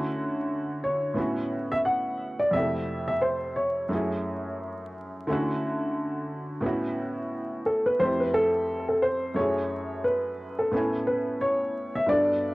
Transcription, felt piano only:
0.00 1.13 D3 medium
0.00 1.14 A3 medium
0.00 1.15 C#4 medium
0.00 1.16 E4 medium
0.00 1.16 F#4 medium
1.14 2.50 A2 medium
1.14 2.50 B3 medium
1.14 2.51 C#4 medium
1.18 2.52 E4 medium
1.18 2.52 F#4 medium
2.51 3.86 F2 medium
2.51 3.88 C3 medium
2.51 2.61 G#3 soft
2.55 3.89 A3 medium
2.55 3.88 E4 medium
2.55 3.89 G4 medium
3.89 5.23 F#2 medium
3.89 5.24 A3 medium
3.89 5.25 C#4 soft
3.93 5.25 E4 medium
3.93 5.26 G#4 medium
5.27 6.61 D3 medium
5.27 6.61 A3 medium
5.27 6.62 C#4 medium
5.31 6.63 E4 medium
5.31 6.64 F#4 medium
6.61 7.96 A2 medium
6.61 7.96 B3 medium
6.61 7.97 C#4 medium
6.65 7.98 E4 medium
6.65 7.99 F#4 medium
7.99 9.33 F2 medium
7.99 9.34 A3 medium
7.99 9.35 C4 medium
7.99 9.35 E4 medium
8.05 9.36 G4 medium
9.34 10.69 F#2 medium
9.34 10.70 A3 medium
9.34 10.70 C#4 soft
9.38 10.71 E4 medium
9.38 10.72 G#4 medium
10.71 12.06 A2 medium
10.71 12.06 B3 medium
10.71 12.07 C#4 medium
10.71 12.08 E4 medium
10.77 12.08 G#5 medium
12.06 12.54 G2 medium
12.06 12.54 B3 soft
12.06 12.54 D4 medium
12.11 12.54 F#4 soft
12.11 12.54 A4 medium

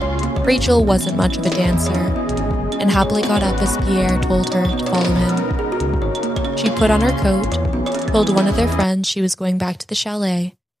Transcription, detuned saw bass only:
0.02 0.29 C#2 medium
0.36 0.42 C#2 medium
0.58 0.63 G#1 loud
0.66 0.82 E2 loud
0.87 0.96 B1 medium
1.73 2.00 E2 medium
2.08 2.13 E2 medium
2.29 2.34 B1 loud
2.37 2.53 G#1 loud
2.59 2.67 F#1 medium
3.44 3.72 G#1 loud
3.79 3.84 G#1 medium
4.01 4.06 F#1 loud
4.09 4.24 B1 loud
4.30 4.39 F#1 medium
5.16 5.24 B1 loud
5.80 5.96 C#2 loud
6.02 6.10 G#1 medium
6.87 7.14 C#2 medium
7.22 7.27 C#2 medium
7.44 7.49 G#1 loud
7.52 7.67 E2 loud
7.73 7.82 B1 medium
8.59 8.84 E2 medium

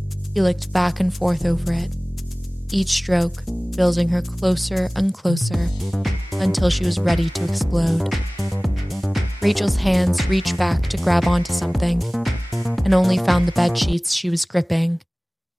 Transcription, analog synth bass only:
0.00 1.38 G1 medium
1.40 3.45 F1 medium
3.47 5.03 A#1 medium
5.54 5.82 G1 loud
5.80 5.89 G2 loud
5.93 6.02 G2 loud
6.06 6.15 G1 medium
6.32 6.41 G2 loud
6.45 6.54 G2 medium
6.57 6.85 G1 medium
6.84 6.93 G2 loud
6.97 7.06 G2 medium
7.09 7.19 G1 medium
7.36 7.45 G2 medium
7.48 7.58 G2 medium
7.61 7.89 G1 loud
7.87 7.96 G2 loud
8.00 8.09 G2 loud
8.13 8.22 G1 medium
8.39 8.48 G2 loud
8.52 8.61 G2 medium
8.64 8.92 G1 medium
8.90 9.00 G2 loud
9.03 9.13 G2 loud
9.16 9.25 G1 loud
9.42 9.51 G2 medium
9.55 9.64 G2 medium
9.68 9.95 F1 loud
9.94 10.03 F2 loud
10.07 10.16 F2 loud
10.20 10.29 F1 medium
10.46 10.55 F2 loud
10.59 10.68 F2 medium
10.71 10.99 F1 medium
10.97 11.07 F2 loud
11.10 11.19 F2 loud
11.23 11.32 F1 loud
11.49 11.58 F2 medium
11.62 11.71 F2 medium
11.75 12.02 A#1 loud
12.01 12.10 A#2 loud
12.14 12.23 A#2 loud
12.26 12.36 A#1 medium
12.52 12.62 A#2 loud
12.65 12.74 A#2 medium
12.78 12.87 A#1 medium
13.04 13.13 A#2 loud
13.17 13.26 A#2 medium
13.30 13.39 A#1 loud
13.56 13.65 A#2 medium
13.69 13.78 A#2 medium
13.82 13.93 G1 loud

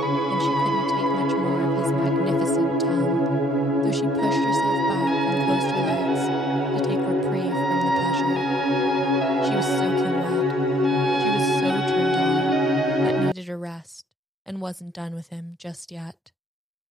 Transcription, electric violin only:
0.02 1.70 B5 loud
4.20 5.09 A#5 loud
5.07 5.89 G#5 medium
5.87 6.09 E5 medium
6.08 6.71 F#5 medium
7.51 8.38 A#5 loud
8.36 9.23 G#5 medium
9.21 9.46 E5 medium
9.44 10.06 F#5 loud
10.85 11.71 G#5 loud
11.69 12.53 F#5 loud
12.52 13.32 D#5 medium

